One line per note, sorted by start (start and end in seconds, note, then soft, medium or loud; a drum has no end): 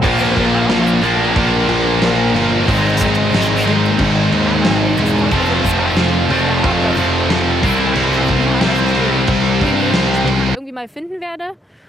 0.02 0.34 A#1 medium
0.02 0.34 A#2 medium
0.02 0.36 F3 loud
0.02 0.36 A#3 medium
0.02 2.65 D4 medium
0.02 1.00 D4 medium
0.02 2.65 A#4 medium
0.02 2.64 F5 medium
0.02 2.66 A#5 medium
0.02 kick loud
0.02 crash loud
0.02 crash medium
0.35 0.67 A#1 medium
0.35 0.67 A#2 medium
0.35 0.68 F3 medium
0.35 0.68 A#3 medium
0.35 kick medium
0.35 crash medium
0.68 0.99 A#1 medium
0.68 1.01 A#2 medium
0.68 1.02 F3 loud
0.68 1.03 A#3 medium
0.68 snare loud
0.68 crash medium
1.02 1.33 A#1 loud
1.02 1.35 A#2 medium
1.02 1.35 F3 medium
1.02 1.36 A#3 medium
1.02 2.65 D4 medium
1.02 crash medium
1.36 1.66 A#1 medium
1.36 1.68 A#2 loud
1.36 1.68 F3 loud
1.36 1.69 A#3 loud
1.36 kick loud
1.36 crash medium
1.68 1.99 A#1 loud
1.68 2.00 A#2 medium
1.68 2.01 F3 medium
1.68 2.01 A#3 loud
1.68 crash medium
2.01 2.32 A#1 loud
2.01 2.34 A#2 medium
2.01 2.34 F3 medium
2.01 2.34 A#3 loud
2.01 snare loud
2.01 crash medium
2.34 2.65 G1 medium
2.34 2.66 A#2 medium
2.34 2.66 F3 medium
2.34 2.66 A#3 medium
2.34 crash medium
2.68 3.30 G#1 loud
2.68 3.00 G#2 medium
2.68 3.00 D#3 medium
2.68 3.01 G#3 loud
2.68 3.66 C4 loud
2.68 5.30 D#4 medium
2.68 3.64 D#4 loud
2.68 7.59 C5 medium
2.68 5.30 G#5 medium
2.68 7.60 C6 medium
2.68 kick loud
2.68 crash medium
3.01 3.32 G#2 medium
3.01 3.33 D#3 medium
3.01 3.34 G#3 medium
3.01 kick medium
3.01 crash medium
3.33 3.96 G#1 medium
3.33 3.66 G#2 medium
3.33 3.67 D#3 loud
3.33 3.68 G#3 loud
3.33 snare loud
3.33 crash medium
3.65 3.99 G#2 medium
3.65 3.99 D#3 loud
3.65 4.00 G#3 medium
3.65 5.33 C4 medium
3.65 5.29 D#4 medium
3.65 crash medium
3.99 4.30 G#1 medium
3.99 4.31 G#2 loud
3.99 4.33 D#3 loud
3.99 4.33 G#3 loud
3.99 kick loud
3.99 crash medium
4.32 4.63 D#2 loud
4.32 4.65 G#2 medium
4.32 4.66 D#3 medium
4.32 4.66 G#3 loud
4.32 crash medium
4.65 4.96 G#1 medium
4.65 4.97 G#2 medium
4.65 4.98 D#3 medium
4.65 4.99 G#3 medium
4.65 snare loud
4.65 crash medium
4.98 5.29 E1 medium
4.98 5.30 G#2 medium
4.98 5.30 D#3 medium
4.98 5.30 G#3 medium
4.98 crash medium
5.31 5.62 F1 loud
5.31 5.64 F2 medium
5.31 5.64 C3 loud
5.31 5.65 F3 loud
5.31 6.30 A3 medium
5.31 6.31 C4 loud
5.31 7.62 F4 medium
5.31 6.29 F4 loud
5.31 7.62 A5 medium
5.31 kick loud
5.31 crash medium
5.48 snare soft
5.64 5.95 F1 medium
5.64 5.97 F2 medium
5.64 5.98 C3 medium
5.64 5.99 F3 medium
5.64 kick medium
5.64 crash medium
5.96 6.28 F1 medium
5.96 6.30 F2 medium
5.96 6.31 C3 loud
5.96 6.32 F3 loud
5.96 snare loud
5.96 crash medium
6.30 6.61 F1 loud
6.30 6.65 F2 medium
6.30 6.65 C3 medium
6.30 6.65 F3 medium
6.30 7.62 A3 medium
6.30 7.62 C4 medium
6.30 7.61 F4 medium
6.30 crash medium
6.64 6.94 F1 medium
6.64 6.96 F2 loud
6.64 6.97 C3 loud
6.64 6.96 F3 loud
6.64 kick loud
6.64 crash medium
6.97 7.27 F1 loud
6.97 7.29 F2 medium
6.97 7.29 C3 medium
6.97 7.30 F3 medium
6.97 crash medium
7.29 7.60 F1 medium
7.29 7.61 F2 medium
7.29 7.61 C3 medium
7.29 7.62 F3 loud
7.29 snare loud
7.29 crash medium
7.63 7.94 C2 medium
7.63 7.95 C3 loud
7.63 7.95 G3 loud
7.63 7.96 C4 loud
7.63 10.56 E4 medium
7.63 8.62 E4 loud
7.63 10.56 C5 medium
7.63 10.56 G5 medium
7.63 10.56 C6 medium
7.63 kick loud
7.63 crash medium
7.96 8.58 C2 loud
7.96 8.28 C3 medium
7.96 8.29 G3 loud
7.96 8.29 C4 loud
7.96 crash medium
8.12 snare soft
8.28 8.62 C3 medium
8.28 8.62 G3 medium
8.28 8.62 C4 loud
8.28 kick medium
8.28 crash medium
8.61 9.24 C2 medium
8.61 8.95 C3 medium
8.61 8.96 G3 medium
8.61 8.96 C4 loud
8.61 snare loud
8.61 crash medium
8.67 10.27 E4 medium
8.95 9.27 C3 medium
8.95 9.28 G3 medium
8.95 9.28 C4 medium
8.95 crash medium
9.27 9.58 C2 medium
9.27 9.61 C3 loud
9.27 9.61 G3 loud
9.27 9.62 C4 loud
9.27 kick loud
9.27 crash medium
9.61 9.91 G2 loud
9.61 9.92 C3 medium
9.61 9.93 G3 medium
9.61 9.93 C4 medium
9.61 kick medium
9.61 crash medium
9.92 10.24 C2 medium
9.92 10.26 C3 medium
9.92 10.26 G3 medium
9.92 10.27 C4 loud
9.92 snare loud
9.92 crash medium
10.24 10.56 C2 medium
10.24 10.56 C3 medium
10.24 10.56 G3 medium
10.24 10.56 C4 medium
10.24 crash medium